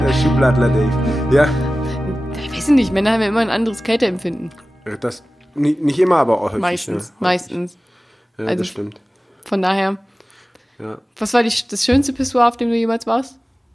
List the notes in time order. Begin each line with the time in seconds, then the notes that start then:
Already playing: C2 C3 A#3 D#4 G4
2.51 D#4
3.69 G4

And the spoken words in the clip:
Der Schublattler, Dave. Ja, Ich weiß nicht, Männer haben ja immer ein anderes Kälteempfinden. das nicht, nicht immer, aber auch häufig. Meistens, ja. meistens. Ja, Also- das stimmt. Von daher, Ja. Was war die, das schönste Pissoir, auf dem du jemals warst?